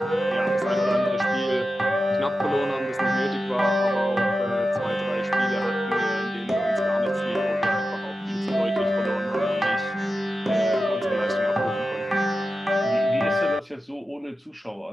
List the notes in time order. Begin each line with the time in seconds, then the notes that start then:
Already playing: G2 G3
0.02 D3 C5, tabla tin, tabla ge
0.31 tabla na
0.47 tabla ke
0.62 G3 D5, tabla te
0.77 tabla te
0.91 tabla ke
1.05 tabla te
1.20 G3 C5, tabla na, tabla ge
1.50 tabla ge
1.80 G2 D5, tabla na, tabla ge
2.11 tabla ge
2.33 D5
2.39 D3 C5, tabla tin, tabla ge
2.99 G3, tabla na
3.58 G3 D5, tabla na
3.87 C5, tabla na
4.17 G2 D5, tabla na, tabla ge
4.24 C5
4.31 D5
4.47 D5, tabla ge
4.75 D3 C5, tabla tin, tabla ge
5.33 G3, tabla na
5.62 A#4, tabla na
5.91 G3 A4, tabla na
6.49 G2 E5, tabla ke
6.58 F5
6.64 E5
6.77 D5, tabla te
7.05 D3 C5, tabla te
7.35 D5, tabla te
7.63 G3 C5, tabla na, tabla ge
8.20 G3
8.48 E5, tabla ke
8.76 G2 D5, tabla te
9.05 C5, tabla te
9.31 D3 D5, tabla te
9.62 C5, tabla na, tabla ge
9.93 G3
10.46 G3 E5, tabla ke
10.74 D5, tabla te
11.02 G2 C5, tabla te
11.29 D5, tabla te
11.56 D3 C5, tabla tin, tabla ge
12.11 G3, tabla na
12.66 G3 D5, tabla na
12.81 E5
13.20 G2 D5, tabla na, tabla ge
13.49 tabla ge